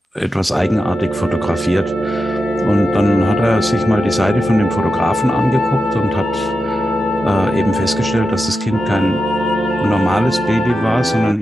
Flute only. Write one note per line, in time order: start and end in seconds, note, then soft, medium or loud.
0.49 2.07 D5 medium
2.06 2.59 E5 soft
2.57 3.60 F5 soft
3.58 4.61 G5 soft
4.60 6.17 A5 medium
6.15 6.66 A#5 soft
6.66 8.40 A5 medium
8.70 9.72 A#5 medium
9.71 10.71 A5 soft
10.70 11.34 G5 medium